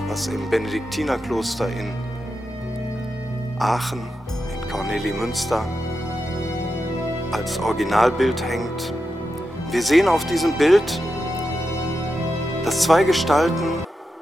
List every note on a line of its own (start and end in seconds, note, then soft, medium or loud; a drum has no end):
0.00 0.88 G1 soft
0.00 0.14 G2 soft
0.00 0.26 D4 soft
0.00 1.63 G4 soft
0.00 1.56 A#4 soft
0.00 1.63 G5 soft
0.26 0.46 G3 soft
0.26 1.24 C4 medium
0.60 0.80 G2 soft
0.92 1.59 A1 soft
0.92 1.13 G2 soft
1.26 1.47 G2 soft
1.26 1.58 A#3 soft
1.59 4.03 B1 soft
1.59 1.80 B2 soft
1.59 2.25 A#3 soft
1.59 2.25 D#5 soft
1.94 2.14 B2 soft
2.26 2.47 B2 soft
2.26 3.94 A3 soft
2.26 4.05 D#5 soft
2.61 2.81 B2 soft
2.95 3.15 B3 soft
2.95 6.85 F#6 soft
3.28 3.48 B2 soft
3.62 3.82 B2 soft
3.96 4.16 B2 soft
4.27 9.51 E1 soft
4.27 9.51 E2 soft
4.27 4.49 E2 soft
4.27 9.52 F#3 soft
4.27 9.52 E4 soft
4.27 8.17 B4 soft
4.27 9.52 B4 soft
4.27 5.57 G5 medium
4.27 9.18 B6 soft
4.27 8.53 C7 soft
4.27 impact soft
4.27 triangle soft
4.63 4.82 E2 soft
4.96 5.16 E3 soft
5.28 5.48 E2 soft
5.62 5.81 E2 soft
5.62 6.93 F#5 medium
5.94 6.14 E2 soft
6.27 6.47 E2 soft
6.60 6.79 E2 soft
6.93 7.13 E2 soft
6.93 7.57 E5 soft
7.26 7.45 E2 soft
7.59 7.78 E3 soft
7.59 9.24 B4 soft
7.92 8.11 E2 soft
8.24 8.44 E2 soft
8.57 8.77 E2 soft
8.90 9.09 E2 soft
9.23 9.43 E2 soft
9.55 13.85 E1 soft
9.55 9.75 E2 soft
9.55 13.85 E2 soft
9.55 13.85 G3 soft
9.55 13.85 E4 soft
9.55 13.85 C5 soft
9.55 10.82 G5 medium
9.55 13.85 C6 soft
9.55 12.22 E6 soft
9.88 10.08 E2 soft
10.22 10.41 E3 soft
10.53 10.74 E2 soft
10.53 13.85 B5 soft
10.87 11.06 E2 medium
10.87 12.17 F#5 medium
11.20 11.39 E2 soft
11.52 11.71 E2 soft
11.85 12.04 E2 soft
12.17 12.37 E2 soft
12.17 12.81 E5 medium
12.22 13.11 D#6 soft
12.51 12.70 E2 soft
12.83 13.02 E3 soft
12.83 13.80 C5 medium
13.15 13.34 E2 soft
13.47 13.66 E2 medium
13.79 13.85 E2 soft
13.79 13.85 E5 medium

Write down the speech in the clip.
was im Benediktinerkloster in Aachen, in Cornelie Münster, als Originalbild hängt. Wir sehen auf diesem Bild, dass zwei Gestalten